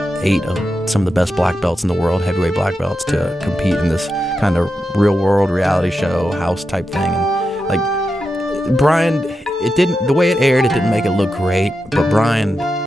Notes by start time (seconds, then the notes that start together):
Already playing: D3 A3 D4 D5
0.30 C5
0.56 A2
0.62 A4
1.25 G4
1.87 A4
2.82 C5
3.07 D3
3.11 D5
3.40 A3
3.71 D4
4.08 G5
4.41 C5
5.36 D5
5.65 D3 D5
5.98 A3
6.32 D4
6.86 A4
6.93 G3 G4 G5, high woodblock
7.40 A4
7.52 A5
7.59 G4 G5, high woodblock
7.65 A4
7.71 G4
8.08 F5
8.20 D4, high woodblock
8.25 D5
8.68 C5
8.73 C5
8.84 D4 D5, low woodblock
9.45 A4, high woodblock
9.51 A5
9.92 C5
10.06 A4, high woodblock
10.13 A5
10.55 G4
10.60 G5
10.70 F3 F4 F5, high woodblock
11.16 D4 D5
11.34 F4 F5, low woodblock
11.92 D3 D4
11.96 D5, high woodblock
12.56 F4 F5, high woodblock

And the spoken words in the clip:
eight of some of the best black belts in the world, heavyweight black belts, to compete in this kind of real world reality show house type thing. And like Brian, it didn't the way it aired, it didn't make it look great. But Brian,